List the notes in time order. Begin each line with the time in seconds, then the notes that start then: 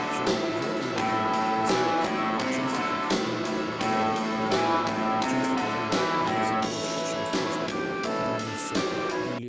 Already playing: D2 D3 E4 A4 C#5 E5
0.26 A1 A2, snare, ride
0.62 A1 A2, ride
0.80 snare
0.97 A1 A2 E4 A4 C#5 E5, kick, ride
1.33 ride
1.67 E2 E3, snare, ride
2.03 A1 A2, kick, ride
2.38 C2 C3, kick, ride
2.74 D2 D3, ride
3.10 A1 A2, snare, ride
3.45 A1 A2, ride
3.80 A1 A2 E4 A4 C#5 E5, kick, ride
4.16 ride
4.51 E2 E3, snare, ride
4.86 A1 A2, kick, ride
5.22 C2 C3, kick, ride
5.57 D2 D3, ride
5.92 E2 E3, snare, ride
6.27 A1 A2, kick, ride
6.62 A1 E3 A3 C#4, kick, crash
6.98 ride
7.33 E2, snare, ride
7.68 A1 G4, kick, ride
8.03 C2 E3 A3 C#4 A4, kick, ride
8.39 D2, ride
8.75 A1 G4, snare, ride
9.10 A1 E3 C#4, ride